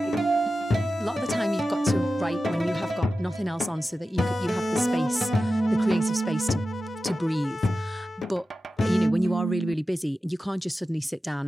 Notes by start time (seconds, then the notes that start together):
Already playing: E4 E5
0.00 darbuka ka
0.13 F5, darbuka tek, frame drum
0.17 F4
0.70 E4 E5, frame drum, darbuka dum
1.16 D4 D5, darbuka ka
1.29 E4 E5, darbuka tek, frame drum
1.59 D4 D5
1.86 C4 C5, frame drum, darbuka dum
2.02 darbuka ka
2.31 D5, darbuka ka
2.45 E4 E5, darbuka tek, frame drum
2.53 E4 D5
2.60 E4 E5
2.67 E4
2.75 E4
2.82 E4
2.90 E4
3.02 frame drum, darbuka dum
3.60 darbuka tek, frame drum
3.90 darbuka ka
4.18 B3 B4, frame drum, darbuka dum
4.34 darbuka ka
4.47 A3 A4
4.63 darbuka ka
4.76 B3 B4, darbuka tek, frame drum
4.98 C5
5.07 B4
5.17 A4
5.21 B3 B4
5.33 A3 A4, frame drum, darbuka dum
5.42 B4
5.51 A4
5.61 B4
5.67 A4
5.77 B4, darbuka ka
5.85 A4
5.90 B4, darbuka tek, frame drum
5.99 A4
6.08 B4
6.17 A4
6.21 darbuka ka
6.25 B4
6.33 A4
6.41 B4
6.49 A4, frame drum, darbuka dum
6.56 B4
6.64 A4, darbuka ka
6.73 B4
6.81 A4
6.88 B4
6.96 A4
7.03 B4, frame drum
7.08 A4, darbuka tek
7.19 B4, darbuka ka
7.27 A4
7.35 B4, darbuka ka
7.45 A4
7.63 frame drum, darbuka dum
8.09 darbuka ka
8.22 darbuka tek, frame drum
8.36 darbuka ka
8.50 darbuka tek
8.65 darbuka ka
8.79 A3 A4, frame drum, darbuka dum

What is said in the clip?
It, a lot of the time you've got to write when you have got nothing else on so that you could, you have the space the creative space to to breathe but you know when you are really really busy and you can't just suddenly sit down